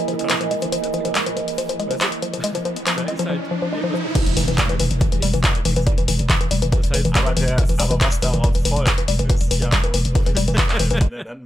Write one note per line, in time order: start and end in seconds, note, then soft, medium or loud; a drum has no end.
0.00 3.30 E3 medium
0.00 3.30 E4 medium
0.00 3.30 A#4 medium
0.00 3.30 D#5 medium
0.00 3.29 G#5 medium
0.08 0.14 F3 medium
0.08 closed hi-hat soft
0.19 closed hi-hat soft
0.30 0.35 F3 medium
0.30 clap loud
0.30 closed hi-hat medium
0.41 0.46 F3 medium
0.41 closed hi-hat soft
0.51 0.56 G#3 medium
0.51 closed hi-hat soft
0.62 0.67 F3 medium
0.62 closed hi-hat medium
0.72 0.78 F3 medium
0.72 closed hi-hat medium
0.72 riser medium
0.84 closed hi-hat medium
0.94 0.99 F3 medium
0.94 closed hi-hat soft
1.05 1.10 F3 medium
1.05 closed hi-hat medium
1.15 1.21 G#3 medium
1.15 clap loud
1.15 closed hi-hat medium
1.26 1.31 F3 medium
1.26 closed hi-hat medium
1.37 1.42 F3 medium
1.37 closed hi-hat soft
1.48 closed hi-hat soft
1.58 1.64 F3 medium
1.58 closed hi-hat medium
1.69 1.74 F3 medium
1.69 closed hi-hat soft
1.80 1.85 G#3 medium
1.80 closed hi-hat soft
1.91 1.96 F3 medium
1.91 closed hi-hat soft
2.01 2.06 F3 medium
2.01 clap loud
2.01 closed hi-hat medium
2.12 closed hi-hat soft
2.22 2.28 F3 medium
2.22 closed hi-hat soft
2.34 2.39 F3 medium
2.34 closed hi-hat medium
2.44 2.49 G#3 medium
2.44 closed hi-hat medium
2.55 2.60 F3 medium
2.55 closed hi-hat medium
2.65 2.71 F3 medium
2.65 closed hi-hat soft
2.76 closed hi-hat medium
2.87 2.92 F3 medium
2.87 clap loud
2.87 closed hi-hat medium
2.98 3.03 F3 medium
2.98 closed hi-hat medium
3.08 3.14 G#3 medium
3.08 closed hi-hat soft
3.19 3.24 F3 medium
3.19 closed hi-hat medium
3.30 3.35 F3 medium
3.51 3.57 F3 medium
3.62 3.67 F3 medium
3.73 3.78 G#3 medium
3.84 3.89 F3 medium
3.94 3.99 F3 medium
4.15 4.21 E3 medium
4.15 kick loud
4.15 closed hi-hat medium
4.15 crash loud
4.15 impact medium
4.26 4.36 E1 medium
4.26 closed hi-hat medium
4.37 4.47 E1 loud
4.37 4.42 E3 medium
4.37 open hi-hat loud
4.48 4.58 E1 medium
4.48 4.53 E3 medium
4.48 closed hi-hat medium
4.58 4.64 G3 medium
4.58 kick loud
4.58 clap loud
4.58 closed hi-hat medium
4.69 4.74 E3 medium
4.69 closed hi-hat medium
4.80 4.90 E1 loud
4.80 4.85 E3 medium
4.80 open hi-hat medium
4.91 5.01 E1 medium
4.91 closed hi-hat medium
5.01 5.07 E3 medium
5.01 kick loud
5.01 closed hi-hat medium
5.12 5.22 E1 medium
5.12 5.17 E3 medium
5.12 closed hi-hat medium
5.22 5.33 E1 loud
5.22 5.28 G3 medium
5.22 open hi-hat loud
5.34 5.44 E1 medium
5.34 5.39 E3 medium
5.34 closed hi-hat medium
5.44 5.49 E3 medium
5.44 kick loud
5.44 clap loud
5.44 closed hi-hat medium
5.55 closed hi-hat medium
5.65 5.76 E1 loud
5.65 5.71 E3 medium
5.65 open hi-hat medium
5.76 5.86 E1 medium
5.76 5.82 E3 medium
5.76 closed hi-hat medium
5.87 5.92 G3 medium
5.87 kick loud
5.87 closed hi-hat medium
5.98 6.08 E1 medium
5.98 6.03 E3 medium
5.98 closed hi-hat medium
6.08 6.19 E1 loud
6.08 6.14 E3 medium
6.08 open hi-hat loud
6.19 6.29 E1 medium
6.19 closed hi-hat medium
6.29 6.35 E3 medium
6.29 kick loud
6.29 clap loud
6.29 closed hi-hat medium
6.41 6.46 E3 medium
6.41 closed hi-hat medium
6.51 6.62 E1 loud
6.51 6.56 G3 medium
6.51 open hi-hat loud
6.62 6.72 E1 medium
6.62 6.67 E3 medium
6.62 closed hi-hat medium
6.72 6.78 E3 medium
6.72 kick loud
6.72 closed hi-hat medium
6.84 6.93 E1 medium
6.84 closed hi-hat medium
6.94 7.04 E1 loud
6.94 6.99 E3 medium
6.94 open hi-hat loud
7.05 7.15 E1 medium
7.05 7.10 E3 medium
7.05 closed hi-hat medium
7.15 7.21 G3 medium
7.15 kick loud
7.15 clap loud
7.15 closed hi-hat medium
7.26 7.31 E3 medium
7.26 closed hi-hat medium
7.37 7.47 E1 loud
7.37 7.42 E3 medium
7.37 open hi-hat loud
7.48 7.58 E1 medium
7.48 closed hi-hat medium
7.58 7.64 E3 medium
7.58 kick loud
7.58 closed hi-hat medium
7.69 7.79 E1 medium
7.69 7.74 E3 medium
7.69 closed hi-hat medium
7.80 7.90 E1 loud
7.80 7.85 G3 medium
7.80 open hi-hat loud
7.91 8.01 E1 medium
7.91 7.96 E3 medium
7.91 closed hi-hat medium
8.01 8.06 E3 medium
8.01 kick loud
8.01 clap loud
8.01 closed hi-hat medium
8.12 closed hi-hat medium
8.22 8.33 E1 loud
8.22 8.28 E3 medium
8.22 open hi-hat loud
8.34 8.44 E1 medium
8.34 8.39 E3 medium
8.34 closed hi-hat medium
8.44 8.49 G3 medium
8.44 kick loud
8.44 closed hi-hat medium
8.55 8.65 E1 medium
8.55 8.60 E3 medium
8.55 closed hi-hat medium
8.65 8.76 E1 loud
8.65 8.71 E3 medium
8.65 open hi-hat loud
8.76 8.86 E1 medium
8.76 closed hi-hat medium
8.87 8.92 E3 medium
8.87 kick loud
8.87 clap loud
8.87 closed hi-hat medium
8.98 9.03 E3 medium
8.98 closed hi-hat medium
9.08 9.19 E1 loud
9.08 9.14 G3 medium
9.08 open hi-hat loud
9.19 9.29 E1 medium
9.19 9.24 E3 medium
9.19 closed hi-hat medium
9.30 9.35 E3 medium
9.30 kick loud
9.30 closed hi-hat medium
9.41 9.50 E1 medium
9.41 closed hi-hat medium
9.51 9.62 E1 loud
9.51 9.56 E3 medium
9.51 open hi-hat loud
9.62 9.72 E1 medium
9.62 9.67 E3 medium
9.62 closed hi-hat medium
9.72 9.78 G3 medium
9.72 kick loud
9.72 clap loud
9.72 closed hi-hat medium
9.84 9.89 E3 medium
9.84 closed hi-hat medium
9.94 10.04 E1 loud
9.94 9.99 E3 medium
9.94 open hi-hat loud
10.05 10.15 E1 medium
10.05 closed hi-hat medium
10.15 10.21 E3 medium
10.15 kick loud
10.15 closed hi-hat medium
10.26 10.36 E1 medium
10.26 10.32 E3 medium
10.26 closed hi-hat soft
10.37 10.47 E1 loud
10.37 10.42 G3 medium
10.37 open hi-hat loud
10.48 10.58 E1 medium
10.48 10.53 E3 medium
10.48 closed hi-hat medium
10.58 10.64 E3 medium
10.58 kick loud
10.58 clap loud
10.58 closed hi-hat medium
10.69 clap medium
10.69 closed hi-hat medium
10.79 10.90 E1 loud
10.79 10.85 E3 medium
10.79 open hi-hat loud
10.91 11.01 E1 medium
10.91 10.96 E3 medium
10.91 closed hi-hat medium
11.01 11.07 G#3 medium
11.01 kick loud
11.01 closed hi-hat medium